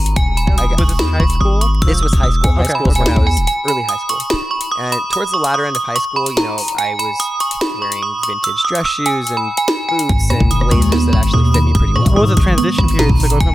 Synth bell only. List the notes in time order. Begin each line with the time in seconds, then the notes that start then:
Already playing: A#5
0.16 G#5
0.37 B5
0.58 D#6
0.78 C#6
0.99 B5
1.20 C#6
1.41 D#6
1.61 C#6
1.82 E6
2.03 D#6
2.23 E6
2.44 G#5
2.75 B5
2.96 G#5
3.06 B5
3.27 G#5
3.47 G#5
3.68 B5
3.89 D#6
4.10 C#6
4.30 B5
4.51 C#6
4.71 D#6
4.92 B5
5.13 D#6
5.34 C#6
5.54 D#6
5.75 D#6
5.96 C#6
6.16 B5
6.37 A#5
6.78 G#5
6.99 B5
7.20 D#6
7.40 C#6
7.61 B5
7.82 C#6
8.03 D#6
8.23 C#6
8.44 E6
8.65 D#6
8.85 E6
9.06 G#5
9.37 B5
9.58 G#5
9.68 B5
9.89 G#5
10.09 G#5
10.30 B5
10.51 D#6
10.72 C#6
10.92 B5
11.13 C#6
11.34 D#6
11.54 B5
11.75 D#6
11.96 C#6
12.16 D#6
12.37 D#6
12.58 C#6
12.79 B5
12.99 A#5
13.41 G#5